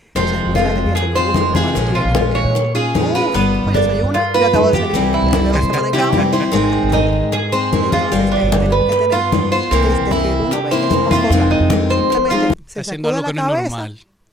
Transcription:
0.15 upright bass F1, steel-string acoustic guitar C3 F3 G#3 C4 F4, cuban tres C4, high bongo, high conga
0.36 high bongo, high conga
0.45 upright bass F1
0.55 steel-string acoustic guitar F3 G#3 C4 F4, cuban tres F4, high bongo, high conga
0.76 high bongo, high conga
0.85 upright bass F2
0.95 cuban tres G#4, muted steel-string acoustic guitar stroke, high bongo, high conga
1.15 steel-string acoustic guitar F3 G#3 C4 F4, cuban tres C5, high conga
1.34 steel-string acoustic guitar F3 G#3 C4 F4, high bongo, low bongo, high conga
1.55 steel-string acoustic guitar F3 G#3 C4 F4, cuban tres G#4, high bongo, high conga
1.75 upright bass A#1, steel-string acoustic guitar F3 G#3 C#4 F4, high bongo, high conga
1.95 cuban tres F4, high bongo, high conga
2.05 upright bass A#1
2.15 steel-string acoustic guitar F3 G#3 C#4 F4, high bongo, high conga
2.35 cuban tres C#5, high bongo, high conga
2.44 upright bass A#2
2.55 muted steel-string acoustic guitar stroke, high bongo, high conga
2.75 steel-string acoustic guitar G#3 C#4 F4, cuban tres G#4, high conga
2.95 steel-string acoustic guitar F3 G#3 C#4 F4, high bongo, low bongo, high conga
3.15 steel-string acoustic guitar G#3 C#4 F4, cuban tres B4, high bongo, high conga
3.34 upright bass G1, steel-string acoustic guitar G3 B3 F4, cuban tres B3, high bongo, high conga
3.55 high bongo, high conga
3.64 upright bass G1
3.74 steel-string acoustic guitar G3 B3 F4, cuban tres D4, high bongo, high conga
3.94 high bongo, high conga
4.03 upright bass G2
4.14 cuban tres F4, muted steel-string acoustic guitar stroke, high bongo, high conga
4.34 steel-string acoustic guitar B3 F4, cuban tres B4, high conga
4.54 steel-string acoustic guitar G3 B3 F4, high bongo, low bongo, high conga
4.73 steel-string acoustic guitar B3 F4, cuban tres G4, high bongo, high conga
4.93 upright bass C2, steel-string acoustic guitar C3 E3 G3 C4 E4, high bongo, high conga
5.13 cuban tres E4, high bongo, high conga
5.22 upright bass C2
5.33 steel-string acoustic guitar E3 G3 C4 E4, high bongo, high conga
5.52 cuban tres C5, high bongo, high conga
5.63 upright bass C3
5.73 muted steel-string acoustic guitar stroke, high bongo, high conga
5.93 steel-string acoustic guitar E3 G3 C4 E4, cuban tres G4, high conga
6.12 steel-string acoustic guitar E3 G3 C4 E4, high bongo, low bongo, high conga
6.32 steel-string acoustic guitar E3 G3 C4 E4, cuban tres C5, high bongo, high conga
6.52 upright bass G#1, steel-string acoustic guitar D#3 G#3 C4 G#4, cuban tres C4, high bongo, high conga
6.72 high bongo, high conga
6.83 upright bass G#1
6.92 steel-string acoustic guitar D#3 G#3 C4 G#4, cuban tres D#4, high bongo, high conga
7.13 high bongo, high conga
7.23 upright bass G#2
7.32 cuban tres G#4, muted steel-string acoustic guitar stroke, high bongo, high conga
7.52 steel-string acoustic guitar G#3 C4 G#4, cuban tres C5, high conga
7.73 steel-string acoustic guitar D#3 G#3 C4 G#4, high bongo, low bongo, high conga
7.92 steel-string acoustic guitar G#3 C4 G#4, cuban tres F4, high bongo, high conga
8.12 upright bass G1, steel-string acoustic guitar G3 B3 F4, high bongo, high conga
8.32 cuban tres D4, high bongo, high conga
8.42 upright bass G1
8.52 steel-string acoustic guitar G3 B3 F4, high bongo, high conga
8.72 cuban tres B4, high bongo, high conga
8.82 upright bass G2
8.92 muted steel-string acoustic guitar stroke, high bongo, high conga
9.12 steel-string acoustic guitar B3 F4, cuban tres F4, high conga
9.32 steel-string acoustic guitar G3 B3 F4, high bongo, low bongo, high conga
9.52 steel-string acoustic guitar B3 F4, cuban tres C5, high bongo, high conga
9.71 upright bass C2, steel-string acoustic guitar C3 E3 A#3 C4 E4, cuban tres C4, high bongo, high conga
9.91 high bongo, high conga
10.01 upright bass C2
10.11 steel-string acoustic guitar E3 A#3 C4 E4, cuban tres E4, high bongo, high conga
10.31 high bongo, high conga
10.41 upright bass C3
10.51 cuban tres G4, muted steel-string acoustic guitar stroke, high bongo, high conga
10.71 steel-string acoustic guitar E3 A#3 C4 E4, cuban tres C5, high conga
10.91 steel-string acoustic guitar E3 A#3 C4 E4, high bongo, low bongo, high conga
11.11 steel-string acoustic guitar E3 A#3 C4 E4, cuban tres F4, high bongo, high conga
11.30 upright bass F2, steel-string acoustic guitar C3 D#3 G#3 C4 F4, high bongo, high conga
11.50 cuban tres D#4, high bongo, high conga
11.60 upright bass F2
11.70 steel-string acoustic guitar D#3 G#3 C4 F4, high bongo, high conga
11.90 cuban tres C5, high bongo, high conga
12.01 upright bass F3
12.10 muted steel-string acoustic guitar stroke, high bongo, high conga
12.30 steel-string acoustic guitar D#3 G#3 C4 F4, cuban tres F4, high conga
12.50 upright bass D#2, high bongo, low bongo, high conga

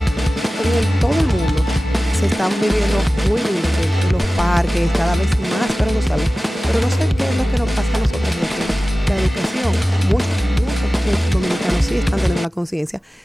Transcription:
Already playing: ambient pad C#4 D4 A4 B4, synth texture A4 A5
0.07 sub bass B1, kick, ride, tambourine
0.17 snare
0.26 kick, ride, tambourine
0.36 snare
0.44 snare, ride, tambourine
0.54 snare
0.63 sub bass E2, snare, ride, tambourine
0.74 snare, closed hi-hat
0.82 sub bass F#2, ride, tambourine
1.01 kick, ride, tambourine
1.11 snare
1.19 kick, snare, ride, tambourine
1.30 kick, ride
1.39 sub bass B1, tambourine
1.48 kick, ride
1.57 kick, ride, tambourine
1.67 snare
1.76 kick, ride, tambourine
1.95 snare, ride, tambourine
2.05 snare
2.14 sub bass E2, ride, tambourine
2.24 ride
2.32 snare, ride, tambourine
2.42 snare
2.51 snare, ride, tambourine
2.61 snare
2.70 sub bass A1, snare, ride, tambourine
2.80 snare
2.88 snare, ride, tambourine
2.98 snare
3.07 sub bass A1, ambient pad C4 G4 B4, kick, ride, tambourine
3.17 snare
3.26 kick, ride, tambourine
3.36 snare
3.45 snare, ride, tambourine
3.54 snare
3.64 sub bass D2, snare, ride, tambourine
3.73 snare, closed hi-hat
3.82 sub bass F#2, ride, tambourine
3.93 snare
4.01 ride, tambourine
4.10 kick
4.20 snare, ride, tambourine
4.30 snare
4.39 sub bass A1, snare, ride, tambourine
4.57 kick, ride, tambourine
4.67 snare
4.76 ride, tambourine
4.95 snare, ride, tambourine
5.04 snare
5.14 sub bass D2, ride, tambourine
5.23 ride
5.32 kick, ride, tambourine
5.42 snare
5.51 snare, ride, tambourine
5.61 snare
5.70 snare, ride, tambourine
5.79 kick
5.88 sub bass B1, ride, tambourine
6.07 sub bass A1, kick, ride, tambourine
6.17 snare
6.26 kick, ride, tambourine
6.36 snare
6.44 snare, ride, tambourine
6.55 snare
6.63 sub bass D2, snare, ride, tambourine
6.73 snare, tambourine
6.82 sub bass F#2, snare, ride, tambourine
6.92 snare, tambourine
7.01 ride, tambourine
7.11 kick
7.19 snare, ride, tambourine
7.29 snare
7.38 sub bass A1, snare, tambourine
7.57 kick, ride, tambourine
7.67 snare
7.76 ride, tambourine
7.95 snare, ride, tambourine
8.05 kick
8.13 sub bass D2, ride, tambourine
8.23 snare
8.32 ride, tambourine
8.42 snare
8.50 snare, ride, tambourine
8.60 snare, tambourine
8.69 sub bass G1, snare, ride
8.88 ride, tambourine
9.07 sub bass B1, ambient pad C#4 D4 A4 B4, kick, crash, ride, tambourine
9.17 snare
9.25 kick, ride, tambourine
9.36 snare
9.44 snare, ride, tambourine
9.55 snare
9.63 sub bass E2, ride, tambourine
9.73 snare, closed hi-hat
9.82 sub bass F#2, ride, tambourine
9.92 snare
10.01 ride, tambourine
10.11 kick
10.19 snare, ride, tambourine
10.29 snare
10.38 sub bass B1, snare, ride, tambourine
10.57 kick, ride, tambourine
10.67 snare
10.76 ride, tambourine
10.94 snare, ride, tambourine
11.06 snare
11.13 sub bass E2, snare, ride, tambourine
11.23 ride
11.31 kick, ride, tambourine
11.42 snare
11.50 snare, ride, tambourine
11.61 snare
11.69 sub bass A1, snare, ride, tambourine
11.80 kick
11.88 ride, tambourine
12.07 sub bass B1, kick, ride, tambourine
12.16 snare
12.25 kick, ride, tambourine
12.35 snare

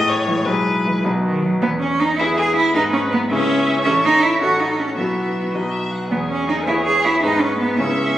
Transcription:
Already playing: grand piano A2 A3 E4 G#4, violin D#5
0.09 violin C#5
0.27 cello E3, viola G#3
0.46 grand piano B1 G#3 E4 G#4, violin B4
0.85 cello E3, viola G#3
1.04 grand piano B1 B3 D#4 F#4, cello B2
1.24 cello D#3
1.42 cello F#3, viola F#3
1.62 grand piano E2, cello B3, violin B3
1.80 cello C#4, violin C#4
2.00 cello D#4, violin D#4
2.18 grand piano B3 E4 G#4, cello E4, violin E4, viola G#4
2.37 cello G#4, violin G#4
2.56 violin E4, cello E4
2.74 grand piano G#2 B3 D#4 G#4, violin D#4, cello D#4, viola B4
2.93 cello C#4, violin C#4
3.11 violin B3, cello B3
3.28 grand piano C#2 C#4 E4 G#4, violin C#4, cello C#4, viola E5
3.84 grand piano A1 C#4 E4 A4, cello C#4, viola C#5, violin E5
4.05 cello D#4
4.23 cello E4
4.41 grand piano A1 C#4 F#4 A4, cello F#4, viola A4, violin C#5
4.60 cello D#4
4.79 cello C#4
4.97 grand piano B1 B3 E4 F#4, cello B3, viola F#4, violin E5
5.54 grand piano B1 B3 D#4 F#4, violin D#5
5.72 violin E5
5.92 violin F#5
6.11 grand piano E2, cello B3, violin G#4, viola G#4
6.29 cello C#4
6.48 cello D#4
6.67 grand piano B3 E4 G#4, cello E4, viola C#5
6.85 cello G#4
7.04 cello E4
7.23 grand piano G#2 B3 D#4 G#4, cello D#4, viola B4, violin B4
7.41 cello C#4
7.59 cello B3
7.78 grand piano C#2 C#4 E4 G#4, cello C#4, viola E5, violin E5

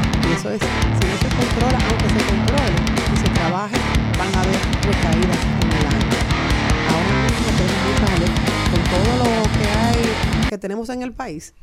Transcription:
0.03 picked electric bass D1, distorted electric guitar D2 A2, kick
0.14 picked electric bass D1, distorted electric guitar D2 A2, kick
0.23 picked electric bass C2, distorted electric guitar C3 G3, kick, china
0.34 muted distorted electric guitar stroke, muted picked electric bass stroke
0.62 picked electric bass D1, distorted electric guitar D2 A2 D3, snare, china
0.82 picked electric bass D1, distorted electric guitar D2 A2, kick
1.01 picked electric bass D1, distorted electric guitar D2 A2, kick, crash, china
1.12 muted distorted electric guitar stroke, muted picked electric bass stroke
1.21 picked electric bass D1, distorted electric guitar D2 A2, kick
1.31 picked electric bass D1, distorted electric guitar D2 A2, kick
1.41 picked electric bass G1, distorted electric guitar G2 D3, snare, china
1.51 picked electric bass D1, distorted electric guitar D2 A2, kick
1.61 picked electric bass D1, distorted electric guitar D2 A2, kick
1.70 picked electric bass D1, distorted electric guitar D2 A2, kick
1.79 picked electric bass G#1, distorted electric guitar G#2 D#3, kick, china
1.89 picked electric bass D1, distorted electric guitar D2 A2, kick
1.99 picked electric bass D1, distorted electric guitar D2 A2, kick
2.09 picked electric bass D1, distorted electric guitar D2 A2, kick
2.18 picked electric bass F1, distorted electric guitar F2 C3, snare, china
2.29 picked electric bass D1, distorted electric guitar D2 A2, kick
2.48 picked electric bass D1, distorted electric guitar D2 A2, kick
2.57 picked electric bass D1, distorted electric guitar D2 A2, kick, china
2.67 picked electric bass D1, distorted electric guitar D2 A2, kick
2.77 picked electric bass D1, distorted electric guitar D2 A2, kick
2.87 picked electric bass D1, distorted electric guitar D2 A2, kick
2.96 picked electric bass D#1, distorted electric guitar D#2 A#2, snare, china
3.06 picked electric bass D1, distorted electric guitar D2 A2, kick
3.16 picked electric bass D1, distorted electric guitar D2 A2, kick
3.25 picked electric bass D1, distorted electric guitar D2 A2, kick
3.35 picked electric bass C2, distorted electric guitar C3 G3, kick, china
3.45 muted distorted electric guitar stroke, muted picked electric bass stroke
3.74 picked electric bass D1, distorted electric guitar D2 A2 D3, snare, china
3.94 picked electric bass D1, distorted electric guitar D2 A2, kick
4.14 picked electric bass D1, distorted electric guitar D2 A2, kick, crash, china
4.24 muted distorted electric guitar stroke, muted picked electric bass stroke
4.34 picked electric bass D1, distorted electric guitar D2 A2, kick
4.44 picked electric bass D1, distorted electric guitar D2 A2, kick
4.53 picked electric bass G1, distorted electric guitar G2 D3, snare, china
4.63 picked electric bass D1, distorted electric guitar D2 A2, kick
4.73 picked electric bass D1, distorted electric guitar D2 A2, kick
4.83 picked electric bass D1, distorted electric guitar D2 A2, kick
4.92 picked electric bass G#1, distorted electric guitar G#2 D#3, kick, china
5.03 picked electric bass D1, distorted electric guitar D2 A2, kick
5.13 picked electric bass D1, distorted electric guitar D2 A2, kick
5.23 picked electric bass D1, distorted electric guitar D2 A2, kick
5.32 picked electric bass F1, distorted electric guitar F2 C3, snare, china
5.42 picked electric bass D1, distorted electric guitar D2 A2, kick
5.62 picked electric bass D1, distorted electric guitar D2 A2, kick
5.71 picked electric bass D1, distorted electric guitar D2 A2, kick, china
5.81 picked electric bass D1, distorted electric guitar D2 A2, kick
5.91 picked electric bass D1, distorted electric guitar D2 A2, kick
6.01 picked electric bass D1, distorted electric guitar D2 A2, kick
6.11 picked electric bass D#1, distorted electric guitar D#2 A#2, snare, china
6.21 picked electric bass D1, distorted electric guitar D2 A2, kick
6.30 picked electric bass D#1, distorted electric guitar D#2 A#2 D#3, kick
6.50 picked electric bass D1, distorted electric guitar D2 A2 D3, kick, china
6.70 picked electric bass D#1, distorted electric guitar D#2 A#2 D#3, kick
6.89 picked electric bass D1, distorted electric guitar D2 A2 D3, snare, china
7.09 picked electric bass C2, distorted electric guitar C3 G3 C4, high tom
7.28 picked electric bass D1, distorted electric guitar D2 A2, kick, crash
7.38 picked electric bass D1, distorted electric guitar D2 A2, kick
7.48 picked electric bass D1, distorted electric guitar D2 A2, kick, crash
7.58 picked electric bass D1, distorted electric guitar D2 A2, kick
7.67 picked electric bass F1, distorted electric guitar F2 C3 F3, snare, crash
7.88 crash
7.97 picked electric bass D1, distorted electric guitar D2 A2, kick
8.07 picked electric bass D1, distorted electric guitar D2 A2, kick, crash
8.17 picked electric bass D1, distorted electric guitar D2 A2, kick
8.27 picked electric bass D1, distorted electric guitar D2 A2, kick, crash
8.37 picked electric bass D1, distorted electric guitar D2 A2, kick
8.46 picked electric bass G#1, distorted electric guitar G#2 D#3 G#3, snare, crash
8.66 picked electric bass D1, distorted electric guitar D2 A2, kick, crash
8.76 picked electric bass D1, distorted electric guitar D2 A2, kick
8.85 picked electric bass G1, distorted electric guitar G2 D3, kick, crash
8.95 picked electric bass D1, distorted electric guitar D2 A2, kick
9.05 picked electric bass D1, distorted electric guitar D2 A2, kick, crash
9.24 picked electric bass A#1, distorted electric guitar A#2 F3, snare, crash
9.34 muted picked electric bass stroke, muted distorted electric guitar stroke
9.44 picked electric bass D1, distorted electric guitar D2 A2, kick, crash
9.54 picked electric bass D1, distorted electric guitar D2 A2, kick
9.64 picked electric bass D1, distorted electric guitar D2 A2, kick, crash
9.74 picked electric bass D1, distorted electric guitar D2 A2, kick
9.84 crash
9.94 picked electric bass D1, distorted electric guitar D2 A2, kick
10.03 picked electric bass F1, distorted electric guitar F2 C3 F3, snare, crash
10.23 picked electric bass D1, distorted electric guitar D2 A2, kick, crash
10.33 picked electric bass D1, distorted electric guitar D2 A2, kick
10.42 picked electric bass F1, distorted electric guitar F2 C3, kick, crash

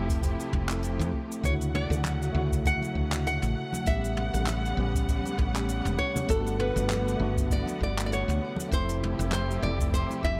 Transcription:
Already playing: fretless electric bass F1, string section C3 F3 A3 E4 G4, tine electric piano A3 C4 E4 A4, nylon-string guitar A4
0.09 kick, closed hi-hat, cabasa
0.22 kick, closed hi-hat, cabasa
0.39 closed hi-hat, cabasa
0.53 fretless electric bass F1, kick, mid tom
0.68 tine electric piano A3 C4 E4, clap, closed hi-hat, cabasa
0.73 tine electric piano A4
0.82 closed hi-hat, cabasa
0.99 fretless electric bass F2, closed hi-hat, mid tom, cabasa
1.13 kick
1.31 closed hi-hat, cabasa
1.41 fretless electric bass D2, tine electric piano C#3 A3 E4, string section C#3 F#3 F#5, nylon-string guitar C#5, kick, closed hi-hat, cabasa
1.47 tine electric piano F#4
1.61 closed hi-hat, cabasa
1.75 nylon-string guitar D5, mid tom
1.90 fretless electric bass D2, closed hi-hat, high bongo, cabasa
2.03 clap, closed hi-hat, high conga, cabasa
2.22 closed hi-hat, cabasa
2.32 fretless electric bass D2, tine electric piano C#3 A3 E4
2.38 tine electric piano F#4, nylon-string guitar C#5
2.52 kick, closed hi-hat, cabasa
2.65 nylon-string guitar F#5, kick, closed hi-hat, cabasa
2.81 closed hi-hat, high conga, cabasa
2.95 fretless electric bass D2, kick
3.12 clap, closed hi-hat, cabasa
3.26 nylon-string guitar F#5, closed hi-hat, cabasa
3.42 fretless electric bass A1, closed hi-hat, mid tom, cabasa
3.73 closed hi-hat, high conga, cabasa
3.85 fretless electric bass A1, string section C#3 G3 B3, tine electric piano G3 B3 C#4, nylon-string guitar E5, kick, closed hi-hat, cabasa
3.90 tine electric piano G4
4.04 closed hi-hat, cabasa
4.17 mid tom
4.34 fretless electric bass A1, closed hi-hat, high bongo, cabasa
4.46 clap, closed hi-hat, high conga, cabasa
4.65 closed hi-hat, cabasa
4.75 fretless electric bass A1, tine electric piano G3 B3 C#4
4.80 tine electric piano G4
4.94 kick, closed hi-hat, cabasa
5.08 kick, closed hi-hat, cabasa
5.24 closed hi-hat, high conga, cabasa
5.38 fretless electric bass A1, kick, mid tom, high bongo
5.53 tine electric piano G3 B3 C#4, clap, closed hi-hat, cabasa
5.58 tine electric piano G4
5.68 closed hi-hat, cabasa
5.85 fretless electric bass E1, closed hi-hat, mid tom, cabasa
5.99 nylon-string guitar C#5, kick
6.16 closed hi-hat, high conga, low conga, cabasa
6.27 fretless electric bass G1, string section D3 B3, tine electric piano A3 B3 D4, nylon-string guitar A4, kick, closed hi-hat, cabasa
6.32 tine electric piano F#4
6.46 closed hi-hat, cabasa
6.59 nylon-string guitar B4, mid tom
6.76 fretless electric bass G1, closed hi-hat, high bongo, cabasa
6.89 clap, closed hi-hat, high conga, cabasa
7.08 closed hi-hat, cabasa
7.17 fretless electric bass G1, tine electric piano A3 B3 D4
7.22 tine electric piano F#4
7.37 kick, closed hi-hat, cabasa
7.50 nylon-string guitar D5, kick, closed hi-hat, cabasa
7.66 closed hi-hat, high conga, cabasa
7.80 fretless electric bass G1, nylon-string guitar D5, kick
7.98 clap, closed hi-hat, cabasa
8.06 nylon-string guitar D5
8.12 nylon-string guitar C#5, closed hi-hat, cabasa
8.28 fretless electric bass D2, closed hi-hat, mid tom, cabasa
8.56 closed hi-hat, high conga, cabasa
8.69 fretless electric bass F1, string section C3 F3 E4 G4, tine electric piano A3 C4 E4, kick, closed hi-hat
8.73 tine electric piano A4, nylon-string guitar C5, cabasa
8.89 closed hi-hat, cabasa
9.03 mid tom
9.19 fretless electric bass F1, closed hi-hat, high bongo, cabasa
9.31 nylon-string guitar C5, clap, closed hi-hat, high conga, cabasa
9.50 closed hi-hat, cabasa
9.60 fretless electric bass F1, tine electric piano A3 C4 E4, nylon-string guitar D5
9.65 tine electric piano A4
9.79 kick, closed hi-hat, cabasa
9.93 nylon-string guitar C5, kick, closed hi-hat, cabasa
10.09 closed hi-hat, high conga, cabasa
10.23 fretless electric bass F1, nylon-string guitar E5, kick, mid tom, high bongo

